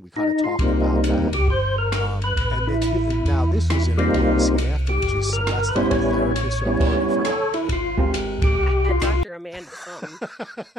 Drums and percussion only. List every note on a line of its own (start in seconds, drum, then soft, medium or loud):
0.59 kick soft
0.59 ride soft
1.04 hi-hat pedal soft
1.04 ride soft
1.33 ride soft
1.48 kick soft
1.92 cross-stick soft
1.92 hi-hat pedal soft
1.92 ride soft
2.22 ride soft
2.37 kick soft
2.37 ride soft
2.82 hi-hat pedal soft
2.82 ride soft
3.10 ride soft
3.25 kick soft
3.25 ride soft
3.70 cross-stick soft
3.70 hi-hat pedal soft
3.70 ride soft
3.99 ride soft
4.14 kick soft
4.14 ride soft
4.58 hi-hat pedal soft
4.58 ride medium
4.87 ride soft
5.02 kick soft
5.02 ride soft
5.47 cross-stick medium
5.47 hi-hat pedal soft
5.47 ride soft
5.76 ride soft
5.91 kick soft
5.91 ride soft
6.36 hi-hat pedal soft
6.36 ride soft
6.80 kick medium
6.80 crash medium
6.80 ride soft
7.25 cross-stick soft
7.25 hi-hat pedal soft
7.25 ride soft
7.54 ride soft
7.69 kick soft
7.69 ride soft
7.98 kick soft
8.14 hi-hat pedal soft
8.14 ride medium
8.42 kick medium
8.42 ride medium
9.02 cross-stick medium
9.02 hi-hat pedal soft
9.02 ride medium